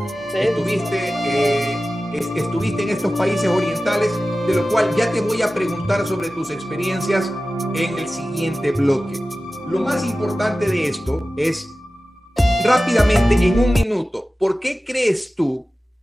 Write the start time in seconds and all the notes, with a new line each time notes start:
0.06 A#2 F3 D4 D5 D6, shaker
0.29 shaker
0.68 shaker
0.82 F5, shaker
1.06 shaker
1.45 shaker
1.62 shaker
1.83 shaker
2.22 shaker
2.39 shaker
2.60 mid tom, shaker
2.99 shaker
3.14 D5, shaker
3.37 shaker
3.76 shaker
3.85 D5
3.91 C5, shaker
4.14 shaker
4.53 mid tom, shaker
4.70 shaker
4.92 shaker
5.29 shaker
5.47 shaker
5.68 shaker
5.84 mid tom
6.06 shaker
6.21 C3 G3 F4, shaker
6.44 shaker
6.83 shaker
7.00 shaker
7.21 shaker
7.60 shaker
7.77 shaker
7.98 shaker
8.37 shaker
8.54 shaker
8.75 mid tom, shaker
9.14 shaker
9.30 G#2 F3 C4, shaker
9.52 shaker
9.91 shaker
10.08 shaker
10.30 shaker
10.67 mid tom, shaker
10.85 shaker
11.06 mid tom, shaker
11.45 shaker
12.37 A#1 A#2 A#3 F4 D5 F5, kick, open hi-hat, shaker
12.61 shaker
12.76 F3 D5, open hi-hat
12.98 A#1 D4, kick, open hi-hat, shaker
13.14 A#2, snare, mid tom, open hi-hat, shaker
13.36 F3, open hi-hat, shaker
13.53 F1 A#3
13.75 A#2, kick, open hi-hat, shaker